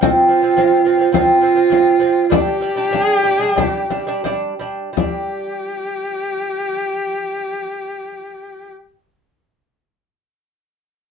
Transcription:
0.01 F3 C4, frame drum
0.05 F4
0.28 F3 C4, frame drum
0.42 F3 C4
0.57 F3 C4, frame drum
0.85 F3 C4, frame drum
0.99 F3 C4
1.12 F3 C4 F4, frame drum
1.41 F3 C4
1.55 F3 C4
1.70 F3 C4, frame drum
2.00 F3 C4, frame drum
2.30 G3 D4 G4, frame drum
2.61 G3 D4, frame drum
2.76 G3 D4
2.91 G3 D4, frame drum
3.01 G#4
3.19 G4
3.23 G3 D4, frame drum
3.39 G3 D4 G#4
3.56 G3 D4 G4, frame drum
3.90 G3 D4, frame drum
4.07 G3 D4
4.24 G3 D4, frame drum
4.59 G3 D4, frame drum
4.93 G3 G4
4.97 D4, frame drum

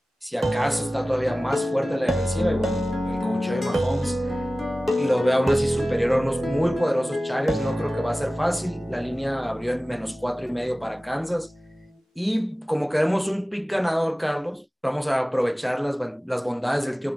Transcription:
0.42 A1 A2 B4
0.72 C#4
0.98 E3
1.27 E4
1.53 C#4 A4
1.82 E4
2.09 F#1 F#2 C#5
2.38 A3
2.64 F#3 C#5
2.92 C#4
3.20 A3
3.47 F#4
3.62 G#4
3.74 F#1 F#2 B4
4.03 B3
4.30 F#3
4.59 D4
4.88 B3 A4
5.18 F#4
5.46 E1 E3 G#4
5.79 E4
6.10 B3
6.43 E4
6.76 E4
7.12 G#4
7.48 A1 A2 C#5
7.59 E3
7.69 C#4
7.79 E4
7.89 A4

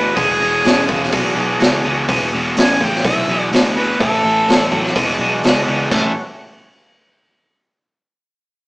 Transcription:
Already playing: D2 E2 B2 G#3 D4 F#4 B4
0.15 E1 E2 B2 D4 F#4 G#4, kick, open hi-hat
0.41 E1 E2 B2
0.64 E1 E2 C#3, snare, open hi-hat
0.88 E1 E2 C#3, kick
1.03 snare
1.12 B1 E2 B2, kick, open hi-hat
1.35 B1 E2 B2
1.59 C#2 E2 B2, snare, open hi-hat
1.84 C#2 E2 B2
2.08 E1 E2 B2, kick, open hi-hat
2.33 E1 E2 B2
2.57 A1 E2 C#3 G#5, snare, open hi-hat
2.80 A1 E2 C#3 G5, kick
2.95 snare
3.04 B1 E2 B2 E5, kick, open hi-hat
3.28 B1 E2 B2
3.51 D2 E2 B2, snare, open hi-hat
3.76 E2 B2 B4
3.99 A1 A2 E3 B3 C#4 G4 A4, kick, open hi-hat
4.23 A1 A2 E3
4.48 A1 A2 F#3, snare, open hi-hat
4.72 A1 A2 F#3, kick
4.86 snare
4.95 E1 E2 B2 G#3 D4 F#4, kick, open hi-hat
5.19 B1 E2 B2
5.44 C#2 E2 B2, snare, open hi-hat
5.67 C#2 E2 B2
5.90 A1 A2 E3 G3 A3 B3 C#4 F#4 A4, kick, crash

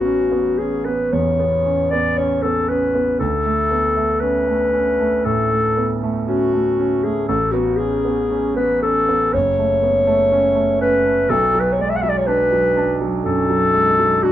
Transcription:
Already playing: A1 B3 C#4 F#4
0.05 C#4
0.32 B3
0.58 C#4 G#4
0.85 B3 B4
1.12 E2 C#5
1.39 B3
1.66 C#4
1.91 B3 D5
2.17 C#4 C#5
2.42 B3 A4
2.69 C#4 B4
2.95 B3
3.19 D2 A4
3.46 A3
3.71 B3
3.97 A3
4.20 C#4 B4
4.48 A3
4.73 C#4
5.00 A3
5.25 A2 A4
5.51 A3
5.77 B3
6.03 A3
6.28 C#4 F#4
6.54 A3
6.79 C#4
7.03 A3 G#4
7.28 A1 A4
7.52 B3 F#4
7.77 C#4 G#4
8.05 B3
8.30 C#4
8.56 B3 B4
8.82 C#4 A4
9.09 B3
9.33 F#1 C#5
9.58 A3
9.83 B3
10.07 A3
10.32 C#4
10.55 A3
10.81 C#4 B4
11.06 A3
11.30 B1 A4
11.54 F#3
11.60 B4
11.73 C#5
11.79 G#3 D5
11.89 E5
11.96 F#5
12.02 F#3 E5
12.09 D5
12.18 C#5
12.26 D4 B4
12.52 F#3
12.77 D4
13.01 F#3
13.24 F#2 A4
13.50 F#3
13.74 G#3
13.99 F#3
14.23 D4 F#4

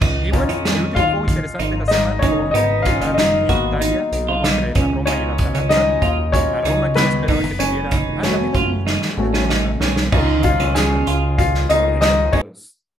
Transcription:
0.01 C#2 D#4, kick, splash
0.32 C#4 D#4 F4, kick, closed hi-hat
0.49 F2 C#4, closed hi-hat
0.65 C#4, snare, closed hi-hat
0.95 D#2 F4 F5, kick, closed hi-hat
1.28 kick, closed hi-hat
1.59 G#1 D#4, closed hi-hat
1.88 D#4 D#5, snare, closed hi-hat
2.19 F#1 C#4 D#4 C#5, kick, closed hi-hat
2.51 G#1 B3 D#5, closed hi-hat
2.55 D#4
2.82 C#4 F4 F5, kick, closed hi-hat
3.01 F#1, closed hi-hat
3.14 D#4 D#5, snare, closed hi-hat
3.49 G#1 A#3 B3 F#4, kick, closed hi-hat
3.81 D#4, closed hi-hat
4.12 B1, closed hi-hat
4.29 F4
4.44 D#4, snare, closed hi-hat
4.75 C#2 C#4, kick, closed hi-hat
5.06 C#4 D#4 F4 C#5, closed hi-hat
5.38 kick, closed hi-hat
5.54 C#2 C#4, closed hi-hat
5.69 C#4 D#4 D#5, snare, closed hi-hat
6.02 D#2 F4, kick, closed hi-hat
6.32 C#4 D#4 F4 C#5, kick, closed hi-hat
6.65 C#2 D#4, closed hi-hat
6.95 B3 B4, snare, closed hi-hat
7.28 F#1 D#4, kick, open hi-hat
7.59 F#1 C#4 C#5, closed hi-hat
7.91 D#4, kick, closed hi-hat
8.07 F1
8.23 A3 C#4 F#4, snare, closed hi-hat
8.54 F#1 F4, kick, closed hi-hat
8.87 D#4, snare
9.02 snare
9.17 A1 A3 C#4 F#4
9.34 C#4, snare
9.49 D#4, snare
9.80 B1 C#4, snare
9.96 snare
10.12 C#2 C#4 D#4 F4, kick, crash
10.43 F4 F5, kick, closed hi-hat
10.59 C#2 C#4, closed hi-hat
10.75 C#4 G#4 G#5, snare, closed hi-hat
11.07 C#2 F4, closed hi-hat
11.38 F4 F5, kick, closed hi-hat
11.54 snare
11.69 C#2 D#4 D#5, closed hi-hat
12.01 D#4 D#5, snare, closed hi-hat
12.32 F#1 C#4 D#4 C#5, kick, open hi-hat

